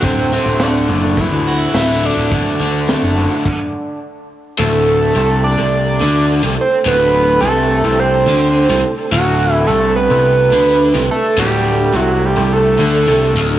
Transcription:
Already playing: D3 A3 F#4 A4 C5 F#5
0.03 D1 D2 C4, kick, open hi-hat
0.33 D3 C4
0.46 D1
0.60 A3 D4, snare, open hi-hat
0.88 F#1 A2
1.17 D3 E4, kick, open hi-hat
1.31 D2
1.47 F#4
1.74 D1 A3, snare, open hi-hat
2.04 D3 D4
2.17 D1
2.31 D2 D4, kick, open hi-hat
2.60 D2 D3
2.89 A3, snare, open hi-hat
3.03 F#1
3.17 A2
3.46 kick, crash
4.57 D1 D2 A3 D4 A4
5.15 C2 C3
5.44 D5
5.58 C2 C3
6.00 D2 D3
6.43 C2 C3
6.61 C5
6.85 D1 D2 B4
7.41 C2 C3 A4
7.84 C2 C3
7.99 C5
8.26 D2 D3
8.69 C2 C3
9.12 D1 D2 F#4
9.53 E4
9.67 C2 C3 A4
9.96 B4
10.10 C2 C3
10.52 D2 D3
10.94 C2 C3
11.11 A4
11.38 D1 D2 G4
11.94 C2 C3 F#4
12.25 G4
12.36 C2 C3
12.53 A4
12.79 D2 D3
13.07 C2 C3
13.35 D1 D2

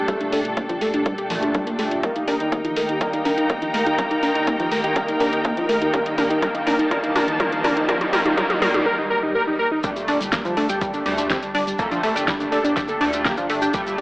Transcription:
Already playing: A#2 A3 D4 G4 A4 G5 A5
0.08 A#2 G3 A3 A4, kick, closed hi-hat
0.21 D4, closed hi-hat
0.32 D4 A4, open hi-hat
0.45 D4, closed hi-hat
0.57 A#3 D4, kick, closed hi-hat
0.69 F3 D4, closed hi-hat
0.81 A3 A4, open hi-hat
0.94 D4 G4, closed hi-hat
1.06 G3 D4, kick, closed hi-hat
1.18 G4, closed hi-hat
1.30 A#2 F3 G3 A3 D4, open hi-hat
1.43 D4 G4, closed hi-hat
1.54 G3 D4, kick, closed hi-hat
1.67 A#3 D4, closed hi-hat
1.79 A#2 G3 A3 D4, open hi-hat
1.91 D4, closed hi-hat
2.03 D#3 G3 A#3 D#4 A#4, kick, closed hi-hat, mid tom, riser
2.16 D#4, closed hi-hat
2.24 D4 A#4 G5, open hi-hat
2.31 A#4 A#5
2.40 D#4, closed hi-hat
2.52 A#3 D#4, kick, closed hi-hat, mid tom
2.65 F3 D#4, closed hi-hat
2.76 A3 A#4, open hi-hat
2.89 D#4 G4, closed hi-hat
3.01 D#3 G3 A#3 A#4, kick, closed hi-hat, mid tom
3.13 D#4, closed hi-hat
3.25 D4 A#4, open hi-hat
3.38 D#4, closed hi-hat
3.50 A#3 D#4, kick, closed hi-hat, mid tom
3.62 F3 D#4, closed hi-hat
3.74 A3 A#4, open hi-hat
3.86 D#4 G4, closed hi-hat
3.98 D#3 G3 A#3 A#4, kick, closed hi-hat, mid tom
4.11 D#4, closed hi-hat
4.23 D4 A#4, open hi-hat
4.35 D#4, closed hi-hat
4.47 A#3 D#4, kick, closed hi-hat, mid tom
4.60 F3 D#4, closed hi-hat
4.72 A3 A#4, open hi-hat
4.84 D#4 G4, closed hi-hat
4.96 D#3 G3 A#3 A#4, kick, closed hi-hat, mid tom
5.08 D#4, closed hi-hat
5.20 D4 A#4, open hi-hat
5.33 D#4, closed hi-hat
5.45 A#3 D#4, kick, closed hi-hat, mid tom
5.57 F3 D#4, closed hi-hat
5.69 A3 A#4, open hi-hat
5.82 D#4 G4, closed hi-hat
5.94 D#3 G3 A#3 A#4, kick, closed hi-hat, mid tom
6.06 D#4, closed hi-hat
6.18 D4 A#4, open hi-hat, mid tom
6.30 D#4 A5, closed hi-hat
6.42 D#3 G3 A#3 A#4, kick, closed hi-hat, mid tom
6.55 D#4, closed hi-hat
6.67 D4 A#4, open hi-hat, mid tom
6.79 D#4, closed hi-hat
6.91 D#3 G3 A#3 A#4, kick, closed hi-hat, mid tom
7.03 D#4, closed hi-hat
7.15 D4 A#4, open hi-hat, mid tom
7.28 D#4, closed hi-hat
7.40 D#3 G3 A#3 A#4, kick, closed hi-hat, mid tom
7.52 D#4, closed hi-hat
7.64 D4 A#4, open hi-hat, mid tom
7.77 D#4, closed hi-hat
7.88 D#3 G3 A#3 A#4, kick, closed hi-hat, mid tom
8.01 D#4, closed hi-hat, mid tom
8.13 D#3 G3 A#3 A#4, open hi-hat, mid tom
8.25 D#4, closed hi-hat, mid tom
8.37 D#3 G3 A#3 A#4, kick, closed hi-hat, mid tom
8.49 D#4, closed hi-hat, mid tom
8.62 D#3 G3 A#3 A#4, open hi-hat, mid tom
8.74 D#4, closed hi-hat, mid tom
8.86 A#4, swell
8.99 D#4
9.10 A#4
9.23 D#4
9.35 A#4
9.47 D#4
9.59 A#4
9.72 D#4
9.84 G1 A#2 G3 A3 D4 G4 A5, kick, closed hi-hat, shaker
9.96 G3, closed hi-hat, shaker
10.08 D4 D5, open hi-hat
10.21 G1 G3, closed hi-hat, shaker
10.32 G3 A#3 A#4, kick, snare, closed hi-hat, shaker
10.45 F3 G3 F4, closed hi-hat, shaker
10.57 A3 D4 A4, open hi-hat
10.69 G1 G3 G4 G5, closed hi-hat, shaker
10.81 G3 G4, kick, closed hi-hat, shaker
10.94 D4, closed hi-hat, shaker
11.06 D2 A#2 G3 A3 D4 D5, open hi-hat
11.18 G3 D4 D5, closed hi-hat, shaker
11.30 G3 C4 G4, kick, snare, closed hi-hat, shaker
11.42 G1 G3, closed hi-hat, shaker
11.55 G3 D4 D5, open hi-hat
11.67 G3, closed hi-hat, shaker
11.79 G1 A#2 G3 A3 A#3 A4 A#4, kick, closed hi-hat, shaker
11.91 F3 D4 F4, closed hi-hat, shaker
12.03 A3 A4, open hi-hat
12.15 G1 D4 G4 G5, closed hi-hat, shaker
12.28 G3 D4 G4, kick, snare, closed hi-hat, shaker
12.40 D4, closed hi-hat, shaker
12.52 D4 A4 D5, open hi-hat
12.64 G1 D4 D5, closed hi-hat, shaker
12.76 G3 D4 G4, kick, snare, closed hi-hat, shaker
12.88 A4, closed hi-hat, shaker
13.01 D2 A#2 G3 A3 D4 D5, open hi-hat
13.13 D4, closed hi-hat, shaker
13.25 A#3 G4 A#4, kick, snare, closed hi-hat, shaker
13.37 G1 F3 D4 F4, closed hi-hat, shaker
13.49 A3 D4 A4, open hi-hat
13.62 D4 G4 G5, closed hi-hat, shaker
13.73 G1 A#2 G3 A3 G4, kick, closed hi-hat, shaker
13.87 G3, closed hi-hat, shaker
13.98 D4 G4 D5, open hi-hat

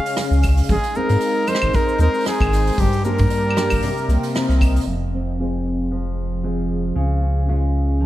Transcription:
Already playing: C#3 G#3 C#4 G#4 F5
0.06 open hi-hat, cabasa
0.16 C#4, cross-stick, open hi-hat, cabasa
0.31 C#2, cabasa
0.42 kick, open hi-hat, cabasa, claves
0.57 open hi-hat, cabasa
0.63 open hi-hat
0.69 G#1 G#3 G#4, kick, open hi-hat, cabasa
0.81 D#4, open hi-hat, cabasa
0.95 C4 D#4 A#4, cabasa
1.09 G#2, open hi-hat, cabasa
1.20 A#4, open hi-hat, cabasa
1.47 C4 D#4 A#4 C5, open hi-hat, cabasa, claves
1.55 cross-stick
1.62 G#1 C5, kick, cabasa, claves
1.73 D#4 A#4, kick, open hi-hat, cabasa
1.89 cabasa
1.98 D#2 C4 A#4, open hi-hat, cabasa
2.13 open hi-hat, cabasa
2.16 open hi-hat
2.18 open hi-hat
2.21 open hi-hat
2.23 open hi-hat
2.26 D#4 G#4, cross-stick, open hi-hat, cabasa
2.40 G#1, kick, cabasa, claves
2.53 open hi-hat, cabasa
2.67 open hi-hat, cabasa
2.72 open hi-hat
2.78 G1 G2 G3 G4, kick, open hi-hat, cabasa
2.92 open hi-hat, cabasa
3.05 A#3 D4 G4 A#4, cabasa
3.18 G2, kick, open hi-hat
3.26 G4 D5, open hi-hat, cabasa
3.50 claves
3.56 A#3 D4 G4, cross-stick, open hi-hat, cabasa
3.70 G1, kick, open hi-hat, cabasa, claves
3.82 C3, open hi-hat, cabasa
3.97 C4, cabasa
4.08 C2 A#3, open hi-hat, cabasa
4.23 open hi-hat, cabasa
4.30 D#5
4.34 C4, cross-stick, open hi-hat, cabasa
4.49 C2, cabasa
4.61 kick, open hi-hat, cabasa, claves
4.76 open hi-hat, cabasa
4.81 open hi-hat
4.86 F1 F2 F3
5.14 C4
5.39 G#3 C4 F4
5.43 G#4
5.82 F5
5.91 F3
6.43 G#3 C4 F4
6.94 C#2 C#3
7.22 C#4
7.48 G#3 C#4 F4
8.00 F3

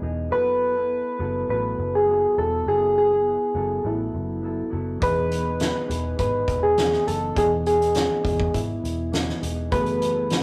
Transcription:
0.02 E1 E3 B3 D#4 G#4
0.31 F#1 F#3 B3 E4 A4 B4
0.75 B3 E4 A4
1.19 F#1 F#3 B3 E4 A4
1.49 A1 F#3 B3 E4 A4 B4
1.78 F#1
1.95 G#4
2.08 F#3 B3 E4 A4
2.38 E1 F#3 B3 E4 A4
2.66 F#1 F#3 B3 E4 G#4 A4
2.98 G#4
3.12 B3 E4
3.55 F#1 F#3 B3 E4 A4
3.84 A1 F#3 B3 E4 A4
4.14 F#1
4.42 F#3 B3 E4 A4
4.70 F#1 F#3 B3 E4 A4
4.99 E1 E3 B3 D#4 G#4, kick, closed hi-hat
5.03 G#4 B4
5.32 closed hi-hat
5.43 B3 D#4 G#4
5.60 snare, closed hi-hat
5.88 E1 E3 B3 D#4 G#4, closed hi-hat
6.16 G#1 E3 B3 D#4 G#4 B4, kick, closed hi-hat
6.48 E1, kick, closed hi-hat
6.63 G#4
6.76 E3 B3 D#4 G#4, snare, closed hi-hat
6.93 snare
7.06 F#1 E3 B3 D#4 G#4 A4, closed hi-hat
7.35 E1 E3 B3 D#4 G#4 D#5, kick, closed hi-hat
7.40 G#4
7.66 G#4, closed hi-hat
7.79 B3 D#4 G#4, closed hi-hat
7.95 snare, closed hi-hat
8.23 E1 E3 B3 D#4 G#4, kick, closed hi-hat
8.40 kick
8.52 G#1 E3 B3 E4 G#4, kick, closed hi-hat
8.84 E1, closed hi-hat
9.12 E3 B3 D#4 G#4, snare, closed hi-hat
9.29 snare
9.41 E1 E3 B3 D#4 G#4, closed hi-hat
9.70 F#1 E3 F#3 A3 B3 E4 A4 B4, kick, closed hi-hat
9.75 G#4
9.86 closed hi-hat
10.02 closed hi-hat
10.15 B3 E4 A4
10.30 snare, closed hi-hat

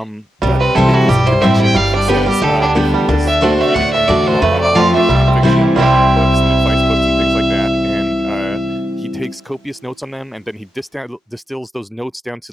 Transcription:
0.42 C2 C3 G3
0.60 C4 B4
0.74 C2 E3 G3 C4 E4 A4 C5 G5
0.94 E3 F#4
1.08 B1 G2 G3 G4
1.27 E4 C5
1.41 A1 E3 G3 C4 E4 G4 C5 E5 G5
1.60 E4 G5
1.75 G1 G2 G3 F5
1.94 D4 D5
2.08 D3 G3 B3 G4 B4 D5 G5
2.26 G3 B3 G4
2.41 D2 D3 G4 A4
2.60 B3 D4
2.75 D3 G3 B3 D4 G4 D5 G5
2.94 G3
3.08 D2 D3 D4
3.27 D4 E5
3.41 D3 A3 D4 F#4 C5 D5 A5
3.61 A3 E5
3.74 D2 A2 D4 F#5
3.93 D4 E5
4.08 E2 D3 A3 D4 F#4 D5 A5
4.27 D4 C5
4.42 F2 A3 B4
4.60 D5
4.75 F3 A3 C4 F4 C5 F5 A5
4.94 A3 C4 F4 E5
5.09 C2 C3 G3
5.28 C4
5.42 E3 G3 C4 E4 C5 G5
5.61 E3
5.75 C2 C3 E3 G3 C4 E4 C5 E5 G5
5.79 C4 E4 G4

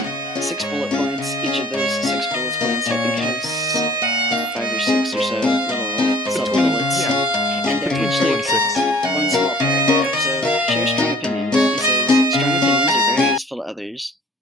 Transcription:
0.04 C#3 D#5
0.35 C#4 F4 G#4
0.60 G#2 C#5
0.91 C#4 F4 G#4 F5
1.18 C#3 D#5
1.46 C#4 F4 G#4
1.74 G#2 C#5
2.03 C#4 F4 G#4 F5
2.31 D#3 D#5
2.61 A#3 D#4 F#4
2.86 A#2
2.91 C#5
3.17 A#3 D#4 F#4
3.21 D#5
3.44 D#3 D#5
3.74 A#3 D#4 F#4
4.02 A#2 F#5
4.31 A#3 D#4 F#4 F5
4.56 G#2 D#5
4.87 C4 D#4 G#4
5.12 G#2 C5
5.42 C4 D#4 G#4 F5
5.69 G#2 D#5
5.98 C4 D#4 G#4
6.25 G#2 C5
6.54 C4 D#4 G#4 F5
6.80 C#3
7.09 C#4 F4 G#4
7.34 G#2
7.64 C#4 F4 G#4 D#5
7.90 C#3 C#5
8.20 C#4 F4 G#4
8.47 G#2 A#5
8.76 C#4 F4 G#4 G#5
9.03 F#2 F#5
9.32 C#4 F#4 A#4 F5
9.60 C#3 D#5
9.88 C#4 F#4 A#4
10.04 C#5
10.13 D#3 D#5
10.42 D#4 F#4 A#4 F5
10.68 A#2 D#5
10.98 D#4 F#4 A#4
11.24 G#2
11.52 C4 D#4 G#4 C#5
11.78 G#2
11.82 D#5
12.08 C4 D#4 G#4 D#5
12.34 C#3 F5
12.62 C#4 F4 G#4
12.88 G#2 A#5
13.17 C#4 F4 G#4 G#5

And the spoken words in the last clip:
six bullet points. Each of those six bullet points, I think, has five or six or so little sub bullets. Yeah, and they're between each two like and six. one small paragraph. So, share strong opinions. He says, strong opinions are very useful to others.